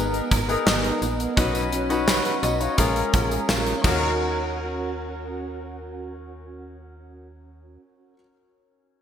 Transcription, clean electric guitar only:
0, 0, Header, 1, 2, 480
1, 0, Start_track
1, 0, Key_signature, -6, "minor"
1, 0, Tempo, 705882
1, 932, Time_signature, 4, 2, 24, 8
1, 6132, End_track
2, 0, Start_track
2, 0, Title_t, "Clean electric guitar"
2, 0, Program_c, 0, 27
2, 0, Note_on_c, 0, 56, 81
2, 0, Note_on_c, 0, 59, 67
2, 0, Note_on_c, 0, 63, 59
2, 0, Note_on_c, 0, 70, 68
2, 206, Note_off_c, 0, 70, 0
2, 214, Note_on_c, 0, 70, 69
2, 449, Note_off_c, 0, 63, 0
2, 451, Note_on_c, 0, 63, 61
2, 684, Note_off_c, 0, 59, 0
2, 692, Note_on_c, 0, 59, 57
2, 928, Note_off_c, 0, 56, 0
2, 931, Note_on_c, 0, 54, 78
2, 980, Note_off_c, 0, 59, 0
2, 980, Note_off_c, 0, 63, 0
2, 981, Note_off_c, 0, 70, 0
2, 1171, Note_on_c, 0, 61, 60
2, 1411, Note_on_c, 0, 71, 66
2, 1651, Note_on_c, 0, 63, 54
2, 1888, Note_off_c, 0, 54, 0
2, 1891, Note_on_c, 0, 56, 81
2, 1940, Note_off_c, 0, 63, 0
2, 1940, Note_off_c, 0, 71, 0
2, 2130, Note_on_c, 0, 70, 62
2, 2370, Note_on_c, 0, 65, 59
2, 2563, Note_off_c, 0, 61, 0
2, 2566, Note_on_c, 0, 61, 64
2, 2611, Note_off_c, 0, 56, 0
2, 2611, Note_off_c, 0, 65, 0
2, 2649, Note_on_c, 0, 66, 77
2, 2713, Note_off_c, 0, 70, 0
2, 2715, Note_on_c, 0, 70, 79
2, 5529, Note_off_c, 0, 61, 0
2, 5612, Note_off_c, 0, 66, 0
2, 5678, Note_off_c, 0, 70, 0
2, 6132, End_track
0, 0, End_of_file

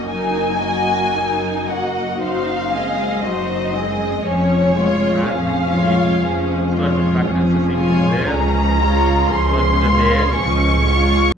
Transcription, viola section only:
0, 0, Header, 1, 2, 480
1, 0, Start_track
1, 0, Tempo, 1069519
1, 35, Time_signature, 4, 2, 24, 8
1, 991, Tempo, 1011804
1, 3871, Tempo, 1039861
1, 5276, End_track
2, 0, Start_track
2, 0, Title_t, "Viola section"
2, 0, Program_c, 0, 48
2, 28, Note_on_c, 0, 63, 45
2, 29, Note_on_c, 0, 54, 44
2, 264, Note_off_c, 0, 63, 0
2, 265, Note_off_c, 0, 54, 0
2, 287, Note_on_c, 0, 58, 39
2, 288, Note_on_c, 0, 66, 38
2, 521, Note_on_c, 0, 63, 42
2, 522, Note_on_c, 0, 54, 42
2, 523, Note_off_c, 0, 58, 0
2, 523, Note_off_c, 0, 66, 0
2, 757, Note_off_c, 0, 63, 0
2, 757, Note_on_c, 0, 58, 39
2, 757, Note_on_c, 0, 66, 41
2, 758, Note_off_c, 0, 54, 0
2, 988, Note_on_c, 0, 63, 43
2, 989, Note_on_c, 0, 54, 40
2, 991, Note_off_c, 0, 58, 0
2, 991, Note_off_c, 0, 66, 0
2, 1217, Note_off_c, 0, 54, 0
2, 1217, Note_off_c, 0, 63, 0
2, 1237, Note_on_c, 0, 60, 39
2, 1238, Note_on_c, 0, 56, 40
2, 1478, Note_off_c, 0, 56, 0
2, 1478, Note_off_c, 0, 60, 0
2, 1479, Note_on_c, 0, 63, 44
2, 1480, Note_on_c, 0, 54, 43
2, 1716, Note_on_c, 0, 60, 40
2, 1717, Note_off_c, 0, 63, 0
2, 1718, Note_off_c, 0, 54, 0
2, 1718, Note_on_c, 0, 56, 41
2, 1956, Note_off_c, 0, 60, 0
2, 1957, Note_off_c, 0, 56, 0
2, 1958, Note_on_c, 0, 53, 46
2, 1959, Note_on_c, 0, 61, 50
2, 2180, Note_off_c, 0, 53, 0
2, 2181, Note_off_c, 0, 61, 0
2, 2197, Note_on_c, 0, 65, 45
2, 2198, Note_on_c, 0, 56, 41
2, 2434, Note_off_c, 0, 56, 0
2, 2434, Note_off_c, 0, 65, 0
2, 2437, Note_on_c, 0, 53, 45
2, 2438, Note_on_c, 0, 61, 45
2, 2670, Note_on_c, 0, 65, 46
2, 2671, Note_on_c, 0, 56, 44
2, 2673, Note_off_c, 0, 53, 0
2, 2673, Note_off_c, 0, 61, 0
2, 2911, Note_off_c, 0, 56, 0
2, 2911, Note_off_c, 0, 65, 0
2, 2911, Note_on_c, 0, 53, 46
2, 2911, Note_on_c, 0, 61, 47
2, 3134, Note_off_c, 0, 53, 0
2, 3135, Note_off_c, 0, 61, 0
2, 3152, Note_on_c, 0, 56, 42
2, 3152, Note_on_c, 0, 65, 42
2, 3387, Note_on_c, 0, 61, 48
2, 3390, Note_off_c, 0, 56, 0
2, 3390, Note_off_c, 0, 65, 0
2, 3390, Note_on_c, 0, 53, 48
2, 3624, Note_on_c, 0, 65, 46
2, 3626, Note_on_c, 0, 56, 45
2, 3629, Note_off_c, 0, 61, 0
2, 3630, Note_off_c, 0, 53, 0
2, 3869, Note_on_c, 0, 53, 52
2, 3870, Note_off_c, 0, 65, 0
2, 3871, Note_off_c, 0, 56, 0
2, 3871, Note_on_c, 0, 61, 50
2, 4090, Note_off_c, 0, 53, 0
2, 4091, Note_off_c, 0, 61, 0
2, 4105, Note_on_c, 0, 56, 45
2, 4106, Note_on_c, 0, 65, 46
2, 4342, Note_on_c, 0, 53, 50
2, 4342, Note_on_c, 0, 61, 49
2, 4343, Note_off_c, 0, 56, 0
2, 4344, Note_off_c, 0, 65, 0
2, 4581, Note_off_c, 0, 53, 0
2, 4581, Note_off_c, 0, 61, 0
2, 4582, Note_on_c, 0, 65, 49
2, 4583, Note_on_c, 0, 56, 49
2, 4822, Note_off_c, 0, 56, 0
2, 4822, Note_off_c, 0, 65, 0
2, 4822, Note_on_c, 0, 61, 50
2, 4824, Note_on_c, 0, 53, 52
2, 5049, Note_off_c, 0, 61, 0
2, 5050, Note_off_c, 0, 53, 0
2, 5067, Note_on_c, 0, 56, 47
2, 5069, Note_on_c, 0, 65, 46
2, 5276, Note_off_c, 0, 56, 0
2, 5276, Note_off_c, 0, 65, 0
2, 5276, End_track
0, 0, End_of_file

